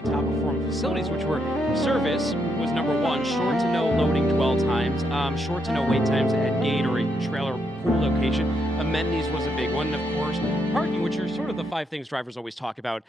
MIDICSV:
0, 0, Header, 1, 4, 480
1, 0, Start_track
1, 0, Tempo, 977199
1, 28, Time_signature, 4, 2, 24, 8
1, 5757, End_track
2, 0, Start_track
2, 0, Title_t, "Tenor saxophone"
2, 0, Program_c, 0, 66
2, 412, Note_on_c, 0, 54, 59
2, 530, Note_on_c, 0, 55, 56
2, 537, Note_off_c, 0, 54, 0
2, 660, Note_on_c, 0, 60, 65
2, 668, Note_off_c, 0, 55, 0
2, 765, Note_on_c, 0, 63, 82
2, 773, Note_off_c, 0, 60, 0
2, 900, Note_on_c, 0, 61, 69
2, 907, Note_off_c, 0, 63, 0
2, 1015, Note_on_c, 0, 62, 67
2, 1022, Note_off_c, 0, 61, 0
2, 1140, Note_on_c, 0, 53, 54
2, 1148, Note_off_c, 0, 62, 0
2, 1265, Note_on_c, 0, 58, 66
2, 1272, Note_off_c, 0, 53, 0
2, 1393, Note_on_c, 0, 62, 75
2, 1400, Note_off_c, 0, 58, 0
2, 1500, Note_on_c, 0, 60, 66
2, 1507, Note_off_c, 0, 62, 0
2, 1628, Note_on_c, 0, 59, 66
2, 1636, Note_off_c, 0, 60, 0
2, 1733, Note_on_c, 0, 58, 72
2, 1741, Note_off_c, 0, 59, 0
2, 1868, Note_on_c, 0, 57, 69
2, 1876, Note_off_c, 0, 58, 0
2, 1982, Note_on_c, 0, 55, 67
2, 1990, Note_off_c, 0, 57, 0
2, 2443, Note_off_c, 0, 55, 0
2, 2783, Note_on_c, 0, 58, 64
2, 2937, Note_on_c, 0, 57, 67
2, 2945, Note_off_c, 0, 58, 0
2, 3250, Note_on_c, 0, 60, 67
2, 3258, Note_off_c, 0, 57, 0
2, 3502, Note_off_c, 0, 60, 0
2, 5757, End_track
3, 0, Start_track
3, 0, Title_t, "String section"
3, 0, Program_c, 1, 48
3, 13, Note_on_c, 1, 67, 67
3, 21, Note_on_c, 1, 57, 54
3, 22, Note_on_c, 1, 65, 55
3, 25, Note_on_c, 1, 51, 57
3, 1923, Note_off_c, 1, 57, 0
3, 1924, Note_off_c, 1, 65, 0
3, 1925, Note_off_c, 1, 51, 0
3, 1941, Note_on_c, 1, 52, 66
3, 1947, Note_on_c, 1, 58, 55
3, 2880, Note_on_c, 1, 53, 64
3, 2881, Note_on_c, 1, 57, 57
3, 2892, Note_off_c, 1, 52, 0
3, 2895, Note_off_c, 1, 58, 0
3, 3836, Note_off_c, 1, 67, 0
3, 3841, Note_off_c, 1, 53, 0
3, 3842, Note_off_c, 1, 57, 0
3, 3864, Note_on_c, 1, 69, 75
3, 3866, Note_on_c, 1, 60, 57
3, 3869, Note_on_c, 1, 62, 62
3, 3870, Note_on_c, 1, 53, 66
3, 5757, Note_off_c, 1, 53, 0
3, 5757, Note_off_c, 1, 60, 0
3, 5757, Note_off_c, 1, 62, 0
3, 5757, Note_off_c, 1, 69, 0
3, 5757, End_track
4, 0, Start_track
4, 0, Title_t, "Grand piano"
4, 0, Program_c, 2, 0
4, 0, Control_c, 2, 64, 127
4, 18, Note_on_c, 2, 39, 42
4, 20, Note_on_c, 2, 46, 36
4, 25, Note_on_c, 2, 57, 41
4, 33, Control_c, 2, 64, 0
4, 34, Note_on_c, 2, 62, 37
4, 35, Note_on_c, 2, 65, 41
4, 38, Note_on_c, 2, 67, 45
4, 132, Control_c, 2, 64, 127
4, 813, Note_off_c, 2, 46, 0
4, 820, Note_on_c, 2, 46, 38
4, 825, Note_on_c, 2, 55, 35
4, 826, Note_on_c, 2, 60, 35
4, 829, Note_on_c, 2, 63, 33
4, 832, Note_off_c, 2, 65, 0
4, 840, Note_on_c, 2, 65, 40
4, 1919, Note_on_c, 2, 40, 55
4, 1933, Note_on_c, 2, 52, 50
4, 1941, Note_off_c, 2, 39, 0
4, 1945, Note_off_c, 2, 46, 0
4, 1945, Note_off_c, 2, 57, 0
4, 1948, Note_off_c, 2, 55, 0
4, 1948, Note_off_c, 2, 60, 0
4, 1949, Note_off_c, 2, 62, 0
4, 1949, Note_off_c, 2, 63, 0
4, 1949, Note_on_c, 2, 58, 46
4, 1951, Note_off_c, 2, 67, 0
4, 1952, Control_c, 2, 64, 0
4, 1955, Note_off_c, 2, 65, 0
4, 1961, Note_on_c, 2, 62, 46
4, 1975, Note_on_c, 2, 67, 57
4, 2048, Control_c, 2, 64, 127
4, 2886, Note_on_c, 2, 45, 53
4, 2888, Note_on_c, 2, 57, 52
4, 2890, Note_off_c, 2, 40, 0
4, 2894, Note_on_c, 2, 60, 54
4, 2897, Note_off_c, 2, 52, 0
4, 2903, Note_off_c, 2, 67, 0
4, 2905, Note_on_c, 2, 65, 52
4, 2906, Note_off_c, 2, 58, 0
4, 2907, Note_on_c, 2, 49, 49
4, 2910, Control_c, 2, 64, 0
4, 2910, Note_on_c, 2, 67, 61
4, 2912, Note_off_c, 2, 62, 0
4, 2996, Control_c, 2, 64, 127
4, 3854, Note_off_c, 2, 45, 0
4, 3855, Note_off_c, 2, 57, 0
4, 3858, Note_off_c, 2, 60, 0
4, 3863, Note_off_c, 2, 65, 0
4, 3863, Note_on_c, 2, 38, 56
4, 3865, Note_off_c, 2, 49, 0
4, 3866, Note_off_c, 2, 67, 0
4, 3868, Note_on_c, 2, 50, 51
4, 3868, Note_on_c, 2, 60, 52
4, 3870, Control_c, 2, 64, 0
4, 3870, Note_on_c, 2, 57, 49
4, 3876, Note_on_c, 2, 65, 58
4, 3967, Control_c, 2, 64, 127
4, 5106, Note_off_c, 2, 50, 0
4, 5114, Note_on_c, 2, 50, 39
4, 5118, Note_off_c, 2, 57, 0
4, 5122, Note_on_c, 2, 55, 36
4, 5125, Note_on_c, 2, 57, 35
4, 5126, Note_on_c, 2, 62, 45
4, 5757, Note_off_c, 2, 38, 0
4, 5757, Note_off_c, 2, 50, 0
4, 5757, Note_off_c, 2, 55, 0
4, 5757, Note_off_c, 2, 57, 0
4, 5757, Note_off_c, 2, 60, 0
4, 5757, Note_off_c, 2, 62, 0
4, 5757, Note_off_c, 2, 65, 0
4, 5757, End_track
0, 0, End_of_file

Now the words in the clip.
top performing facilities, which were service was number one, short to no loading dwell times, um, short to no wait times at gate or a trailer pool location. Amenities was a big one, and of course, parking, which are sort of the five things drivers always talk about.